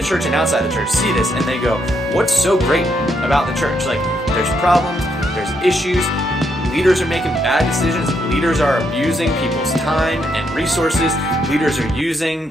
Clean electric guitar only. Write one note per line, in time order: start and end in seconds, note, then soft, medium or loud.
0.00 0.94 G3 medium
0.00 0.94 B3 medium
0.00 0.95 D4 medium
0.00 0.95 A4 loud
0.95 2.60 B2 medium
0.95 2.60 F#3 medium
0.95 2.61 B3 medium
0.95 2.61 D4 medium
0.95 2.62 F#4 loud
2.60 4.26 A#2 medium
2.60 4.27 F3 medium
2.60 4.27 A#3 medium
2.60 4.27 C4 medium
2.60 4.28 F4 medium
4.28 5.94 D3 medium
4.28 5.94 F3 medium
4.28 5.94 A3 medium
4.28 5.96 D4 medium
4.28 5.95 E4 loud
5.95 7.60 G3 medium
5.95 7.61 B3 medium
5.95 7.61 D4 medium
5.95 7.62 A4 medium
7.61 9.27 B2 medium
7.61 9.27 F#3 medium
7.61 9.26 B3 medium
7.61 9.27 D4 medium
7.61 9.28 F#4 medium
7.61 9.28 B4 medium
9.26 10.93 A#3 medium
9.26 10.93 C4 medium
9.26 10.94 F4 medium
9.26 10.94 A#4 medium
10.94 12.01 G3 medium
10.94 12.01 B3 medium
10.94 12.01 D4 medium
10.94 12.01 A4 loud